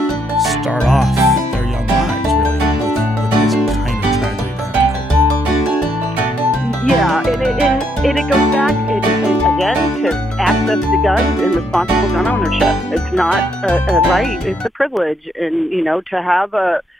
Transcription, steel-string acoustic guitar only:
0.00 0.10 D4 medium
0.10 0.44 E3 medium
0.46 0.80 D3 medium
0.81 1.50 C3 medium
1.16 1.36 E3 medium
1.16 1.36 G3 medium
1.16 1.37 C4 loud
1.16 1.35 E4 medium
1.36 1.53 C4 soft
1.36 1.52 E4 medium
1.53 2.21 G2 medium
1.88 2.08 E3 medium
1.88 2.08 G3 medium
1.88 2.08 C4 loud
1.88 2.07 E4 loud
2.08 2.24 C4 soft
2.08 2.24 E4 medium
2.24 2.59 D3 medium
2.60 2.79 D3 medium
2.60 2.80 A3 medium
2.60 2.80 D4 medium
2.60 2.78 F#4 medium
2.79 2.96 D4 medium
2.79 2.95 F#4 medium
2.96 3.64 A2 medium
3.31 3.51 D3 medium
3.31 3.51 A3 loud
3.31 3.52 D4 medium
3.31 3.50 F#4 medium
3.51 3.68 D4 medium
3.51 3.66 F#4 medium
3.68 4.36 G2 medium
4.02 4.22 D3 medium
4.02 4.23 G3 medium
4.02 4.23 B3 medium
4.02 4.21 G4 medium
4.22 4.39 B3 medium
4.22 4.38 G4 medium
4.38 4.73 B2 medium
4.74 5.09 C3 loud
5.10 5.45 D3 loud
5.46 5.65 D3 medium
5.46 5.66 A3 medium
5.46 5.66 D4 medium
5.46 5.65 F#4 medium
5.66 5.83 D4 medium
5.66 5.81 F#4 medium
5.83 6.16 E3 medium
6.18 6.52 B2 medium
6.54 7.22 C3 medium
6.89 7.08 E3 medium
6.89 7.08 G3 medium
6.89 7.09 C4 medium
6.89 7.07 E4 loud
7.09 7.25 C4 medium
7.09 7.24 E4 medium
7.24 7.59 B2 medium
7.60 7.95 C3 loud
7.96 8.31 D3 medium
8.32 8.66 D3 medium
8.32 8.67 A3 medium
8.32 8.67 D4 loud
8.32 8.67 F#4 loud
8.69 9.37 A2 loud
9.04 9.23 D3 loud
9.04 9.23 A3 loud
9.04 9.24 D4 loud
9.04 9.23 F#4 medium
9.24 9.40 D4 medium
9.24 9.39 F#4 medium
9.40 9.73 D3 medium
9.74 9.94 D3 medium
9.74 9.94 A3 medium
9.74 9.95 D4 loud
9.74 9.93 F#4 medium
9.94 10.11 D4 soft
9.94 10.10 F#4 medium
10.11 10.79 A2 medium
10.46 10.66 D3 medium
10.46 10.66 A3 medium
10.46 10.66 D4 loud
10.46 10.65 F#4 loud
10.66 10.82 D4 soft
10.66 10.81 F#4 medium
10.82 11.16 D3 medium
11.17 11.37 D3 medium
11.17 11.37 A3 medium
11.17 11.37 D4 medium
11.17 11.35 F#4 medium
11.37 11.54 D4 medium
11.37 11.53 F#4 medium
11.52 12.22 A2 medium
11.88 12.23 D3 medium
11.88 12.24 A3 medium
11.88 12.24 D4 medium
11.88 12.24 F#4 loud
12.25 12.94 G2 medium
12.60 12.80 D3 medium
12.60 12.80 G3 medium
12.60 12.80 B3 medium
12.60 12.79 G4 loud
12.80 12.97 B3 medium
12.80 12.96 G4 medium
12.97 13.31 A2 medium
13.32 13.67 B2 medium
13.68 14.37 C3 medium
14.04 14.23 E3 medium
14.04 14.24 G3 medium
14.04 14.24 C4 medium
14.04 14.23 E4 loud
14.24 14.41 C4 soft
14.24 14.39 E4 medium
14.41 14.68 G2 medium

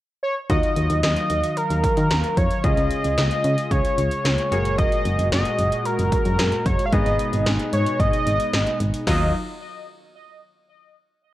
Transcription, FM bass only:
0.50 0.61 D#2 loud
0.77 0.88 D#2 loud
0.90 1.01 D#2 loud
1.03 1.15 D#2 loud
1.30 1.42 D#2 medium
1.70 1.82 D#2 medium
1.97 2.09 D#3 medium
2.11 2.22 D#2 medium
2.37 2.49 F2 medium
2.64 2.75 C#2 loud
2.78 2.89 C#2 medium
3.04 3.16 C#2 medium
3.18 3.29 C#2 loud
3.44 3.56 C#3 medium
3.71 3.83 C#2 loud
3.98 4.09 C#2 medium
4.25 4.36 C#2 loud
4.52 4.86 F#1 medium
5.05 5.17 F#1 loud
5.18 5.30 F#1 loud
5.32 5.43 F#1 loud
5.59 5.70 F#1 medium
5.99 6.10 F#1 medium
6.26 6.37 F#2 medium
6.39 6.50 F#2 loud
6.66 6.77 F#1 loud
6.93 7.04 G#1 loud
7.06 7.17 G#1 medium
7.33 7.44 G#1 loud
7.46 7.58 G#1 loud
7.73 7.84 G#2 medium
8.00 8.11 G#1 loud
8.27 8.38 G#1 medium
8.53 8.65 G#1 loud
8.80 8.92 G#1 loud
9.07 9.32 D#2 medium

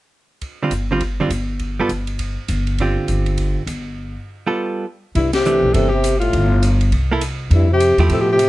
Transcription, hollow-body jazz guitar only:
0.63 0.72 D3 soft
0.63 0.72 G3 soft
0.63 0.72 C4 soft
0.63 0.72 F4 soft
0.91 1.01 D3 soft
0.91 1.01 G3 soft
0.91 1.01 C4 medium
0.91 1.01 F4 medium
1.20 1.30 D3 medium
1.20 1.30 G3 soft
1.20 1.30 C4 soft
1.20 1.31 F4 soft
1.80 1.89 G3 soft
1.80 1.90 B3 medium
1.80 1.90 F4 medium
1.80 1.90 A4 soft
2.80 3.61 D3 soft
2.80 3.62 C4 soft
2.80 3.62 F4 soft
2.80 3.62 G4 soft
4.47 4.84 G3 soft
4.47 4.85 B3 soft
4.47 4.85 F4 soft
4.47 4.85 A4 soft
5.46 5.89 E3 soft
5.46 5.90 A3 soft
5.46 5.90 D4 soft
7.12 7.22 A#3 medium
7.12 7.22 E4 medium
7.12 7.22 A4 medium
7.99 8.38 F3 medium
7.99 8.38 A3 medium
7.99 8.38 E4 medium
7.99 8.39 G4 medium

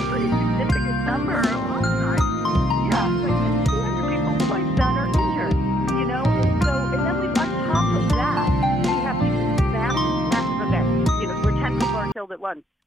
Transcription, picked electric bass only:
0.00 0.29 C2 medium
0.32 0.67 A#1 medium
0.70 1.77 C2 medium
1.80 2.51 A1 medium
2.55 3.25 C2 medium
3.29 3.64 A#1 medium
3.66 4.73 C2 medium
4.77 5.47 A#1 medium
5.51 6.21 C2 medium
6.25 6.60 A#1 medium
6.62 7.69 C2 medium
7.73 8.44 A1 medium
8.47 9.18 C2 medium
9.21 9.56 A#1 medium
9.58 10.65 C2 medium
10.69 11.40 A#1 medium
11.44 12.12 C2 medium

